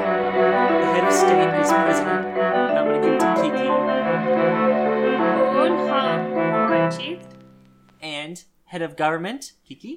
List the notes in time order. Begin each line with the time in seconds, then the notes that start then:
Already playing: G2 F#4 B4
0.02 F#3 E5
0.36 F#3 F#4 B4 E5
0.52 B3 D5 G5
0.68 E4 E5
0.86 B4
1.02 D4 G4 E5
1.19 G3 F#4 G5
1.35 E3 D5
1.52 D4
1.69 F#3 E4 G5 B5
1.86 D4 G4 D5 E5
2.02 F#3 E5
2.35 F#3 F#4 B4 E5
2.52 B3 D5 G5
2.69 D2 D4 F#4 C5 E5
2.86 A4
3.03 C4 F#4 A4
3.19 F#3 E4 A5
3.36 C5 D5
3.52 C4
3.69 D4 A5 C6
3.86 C4 E5
4.02 E3 E5
4.36 E3 E4 C5 E5
4.52 A3 A5
4.69 D4 E5
4.85 A4
5.02 C4 F#4 A4
5.19 F#3 E4 A5
5.35 C5 D5
5.52 C4
5.69 D4 A5 C6
5.86 C4 E5
6.02 E3 E5
6.35 E3 E4 C5 E5
6.52 A3 A5
6.68 C2 E3 E4 C5 B5